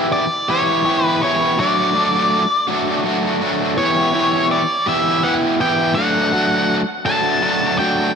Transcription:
Already playing: overdriven electric guitar E3 B3 E4 G4
0.12 lead electric guitar D5
0.49 overdriven electric guitar E3 B3 E4 G4, lead electric guitar C#5
0.85 overdriven electric guitar E3 B3 E4 G4
1.05 lead electric guitar B4
1.22 overdriven electric guitar E3 B3 E4 G4, lead electric guitar C#5
1.58 overdriven electric guitar F#3 A3 D4 F#4, lead electric guitar D5
1.94 overdriven electric guitar F#3 A3 D4 F#4
2.68 overdriven electric guitar F#3 A3 D4 F#4
3.04 overdriven electric guitar F#3 A3 D4 F#4
3.41 overdriven electric guitar F#3 A3 D4 F#4
3.77 overdriven electric guitar E3 B3 E4 G4, lead electric guitar C#5
4.14 overdriven electric guitar E3 B3 E4 G4
4.51 lead electric guitar D5
4.87 overdriven electric guitar E3 B3 E4 G4, lead electric guitar E5
5.23 overdriven electric guitar E3 B3 E4 G4, lead electric guitar F#5
5.60 overdriven electric guitar E3 B3 E4 G4, lead electric guitar G5
5.95 overdriven electric guitar F#3 A3 D4 F#4, lead electric guitar F#5
6.33 overdriven electric guitar F#3 A3 D4 F#4
7.05 overdriven electric guitar F#3 A3 D4 F#4, lead electric guitar A5
7.42 overdriven electric guitar F#3 A3 D4 F#4
7.79 overdriven electric guitar F#3 A3 D4 F#4, lead electric guitar G5

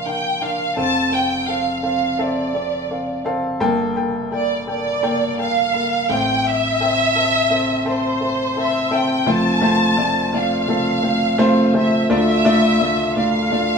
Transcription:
Already playing: grand piano A#1 A#2 D4 A#4 C5 F5
0.06 grand piano D4 A#4 F5, violin section G5
0.41 grand piano D4 A#4 F5, violin section F5
0.77 grand piano F1 F2 C4 A4 F5, violin section A5
1.12 grand piano C4 A4 F5, violin section G5
1.48 grand piano C4 A4 F5, violin section F5
1.83 grand piano C4 A4 F5, violin section F5
2.19 grand piano C4 A4 E5, violin section D5
2.54 grand piano C4 A4 D5
2.90 grand piano C4 A4 F5
3.25 grand piano C4 A4 F5
3.60 grand piano G1 G2 A#3 A4 G5
3.96 grand piano A#3 A4 G5
4.32 grand piano A#3 A4 G5, violin section D5
4.67 grand piano A#3 A4 G5, violin section D5
5.03 grand piano A#3 A4 G5
5.38 grand piano A#3 A4 G5, violin section F5
5.74 grand piano A#3 A4 F5
6.09 grand piano A1 A2 C4 A4 E5, violin section G5
6.46 violin section E5
6.80 grand piano C4 A4 G5
7.15 grand piano C4 A4 E5
7.50 grand piano C4 A4 E5
7.85 grand piano C4 A4 E5, violin section C5
8.20 grand piano C4 A4 E5
8.56 grand piano C4 A4 E5, violin section E5
8.91 grand piano C4 A4 E5, violin section G5
9.26 grand piano F1 F2 A3 C4 F4 C5, violin section A5
9.61 grand piano A3 C4 F4 C5
9.97 grand piano A3 C4 F4 D5
10.33 grand piano A3 C4 F4 D5, violin section F5
10.68 grand piano A3 C4 F4 A4
11.03 grand piano A3 C4 F4 C5
11.38 grand piano A3 C4 F4 C5
11.74 grand piano A3 C4 F4 C5, violin section E5
12.10 grand piano D2 D3 A3 D4 F4 D5, violin section E5
12.45 grand piano A3 D4 F4 D5
12.81 grand piano A3 D4 F4 D5
13.16 grand piano A3 D4 F4 D5, violin section F5
13.51 grand piano A3 D4 F4 D5

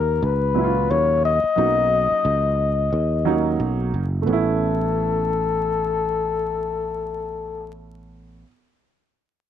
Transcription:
Already playing: fretless electric bass D#2, flugelhorn A#4
0.23 fretless electric bass C#2, flugelhorn B4
0.54 upright piano A#2 F#3 C#4 E4
0.64 upright piano F4
0.90 fretless electric bass D#2, flugelhorn C#5
1.25 flugelhorn D#5
1.44 muted fretless electric bass stroke
1.56 fretless electric bass B1, upright piano F#3 A#3 C#4 D#4
2.12 muted fretless electric bass stroke
2.25 fretless electric bass C#2
2.92 fretless electric bass D#2
3.25 upright piano F#3 A#3 C#4 D#4
3.60 fretless electric bass B1
3.94 fretless electric bass F#1
4.22 upright piano A3 B3
4.27 fretless electric bass A1, upright piano C#4, flugelhorn A4
4.33 upright piano E4

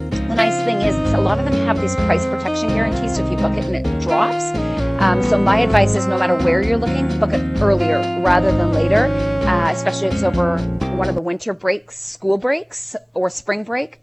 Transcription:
0.11 fingered electric bass C#2, nylon-string guitar C#3 F3 C4 D#4, kick, snare
0.35 tenor saxophone F4, snare
0.58 cross-stick, snare
0.81 fingered electric bass G#1, nylon-string guitar F3 C4 D#4, tenor saxophone D#4, kick, snare
1.04 fingered electric bass G#1, nylon-string guitar G#2, kick, snare
1.28 fingered electric bass C#2, tenor saxophone C#4, snare
1.51 fingered electric bass F#2, nylon-string guitar E3 A3 C#4, cross-stick, snare
1.75 tenor saxophone C4, kick, snare
1.98 nylon-string guitar F2 D#3 G#3 C4, fingered electric bass F2, kick, cross-stick, snare
2.21 snare
2.45 tenor saxophone D#4, snare
2.68 fingered electric bass C2, nylon-string guitar D#3 G#3 C4, kick, cross-stick, snare
2.91 fingered electric bass C2, nylon-string guitar C3, tenor saxophone F4, kick, snare
3.14 fingered electric bass C2, tenor saxophone D#4, snare
3.38 nylon-string guitar D#3 G#3 C4, snare
3.61 kick, cross-stick, snare
3.84 fingered electric bass D#2, nylon-string guitar D#3 A#3 C#4 G#4, kick, snare
4.08 tenor saxophone F4, snare
4.31 cross-stick, snare
4.54 fingered electric bass A#1, nylon-string guitar A#3 C#4 G#4, kick, snare
4.58 tenor saxophone D#4
4.77 fingered electric bass A#1, nylon-string guitar A#2, tenor saxophone C#4, kick, snare
5.00 fingered electric bass A#1, nylon-string guitar G3 B3 C#4, tenor saxophone B3, snare
5.23 fingered electric bass A1, cross-stick, snare
5.46 nylon-string guitar F#3 C4 F4, tenor saxophone A3, kick, snare
5.69 fingered electric bass G#1, nylon-string guitar G#2, kick, cross-stick, snare
5.74 tenor saxophone G#3
5.93 tenor saxophone C4, snare
6.16 snare
6.39 fingered electric bass D#2, nylon-string guitar F#3 C4 F4, kick, cross-stick, snare
6.62 fingered electric bass D#2, nylon-string guitar D#3, kick, snare
6.86 fingered electric bass D#2, nylon-string guitar F#3 C4 F4, snare
7.09 snare
7.32 nylon-string guitar F3 C4 D#4, kick, cross-stick, snare
7.55 fingered electric bass G#1, nylon-string guitar G#2, kick, snare
7.79 tenor saxophone F4, snare
8.02 cross-stick, snare
8.19 tenor saxophone F4
8.25 fingered electric bass G#1, nylon-string guitar F3 C4 D#4, tenor saxophone D#4, kick, snare
8.48 fingered electric bass G#1, nylon-string guitar G#2, kick, snare
8.72 fingered electric bass G#1, tenor saxophone C#4, snare
8.94 nylon-string guitar F3 D#4, cross-stick, snare
9.18 kick, snare
9.41 fingered electric bass A#1, nylon-string guitar A#2 F3 G#3 C#4, kick, cross-stick, snare
9.64 snare
9.88 snare
10.10 fingered electric bass F2, nylon-string guitar F3 G#3 C#4, kick, cross-stick, snare
10.33 fingered electric bass F2, nylon-string guitar F2, kick, snare
10.57 fingered electric bass A#1, snare
10.80 fingered electric bass C2, nylon-string guitar A#3 E4 G4, snare
11.03 kick, cross-stick, snare

